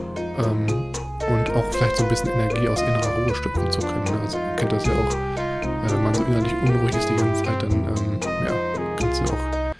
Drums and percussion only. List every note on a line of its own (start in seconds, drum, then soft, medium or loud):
0.16 high bongo soft
0.16 maracas soft
0.42 high bongo medium
0.42 maracas soft
0.68 claves medium
0.68 maracas medium
0.94 high bongo medium
0.94 maracas medium
1.20 high bongo soft
1.20 maracas soft
1.46 high bongo soft
1.46 low bongo medium
1.46 claves medium
1.46 maracas soft
1.72 high bongo soft
1.72 maracas medium
1.98 high bongo medium
1.98 maracas loud
2.24 high bongo soft
2.24 maracas soft
2.50 high bongo medium
2.50 claves medium
2.50 maracas soft
2.76 maracas medium
3.02 high bongo medium
3.02 maracas medium
3.28 high bongo soft
3.28 claves medium
3.28 maracas soft
3.54 high bongo soft
3.54 low bongo medium
3.54 maracas soft
3.80 high bongo soft
3.80 maracas medium
4.06 high bongo medium
4.06 claves medium
4.06 maracas medium
4.32 high bongo soft
4.32 maracas soft
4.58 high bongo medium
4.58 maracas soft
4.84 claves medium
4.84 maracas medium
5.10 high bongo medium
5.10 maracas medium
5.36 high bongo soft
5.36 maracas soft
5.62 high bongo soft
5.62 low bongo medium
5.62 claves medium
5.62 maracas soft
5.88 high bongo soft
5.88 maracas medium
6.14 high bongo medium
6.14 maracas medium
6.40 high bongo soft
6.40 maracas soft
6.66 high bongo medium
6.66 claves medium
6.66 maracas soft
6.92 maracas medium
7.18 high bongo medium
7.18 maracas medium
7.44 high bongo soft
7.44 claves medium
7.44 maracas soft
7.70 high bongo soft
7.70 low bongo medium
7.70 maracas soft
7.96 high bongo soft
7.96 maracas medium
8.22 high bongo medium
8.22 claves medium
8.22 maracas medium
8.48 high bongo soft
8.48 maracas soft
8.74 high bongo medium
8.74 maracas soft
9.00 claves medium
9.00 maracas medium
9.26 high bongo medium
9.26 maracas medium
9.52 high bongo soft
9.52 maracas soft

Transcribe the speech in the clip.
ähm, und auch vielleicht so ein bisschen Energie aus innerer Ruhe stiften zu können. Ne? Also man kennt das ja auch, äh, wenn man so innerlich unruhig ist die ganze Zeit, dann ähm, ja, kannst du auch,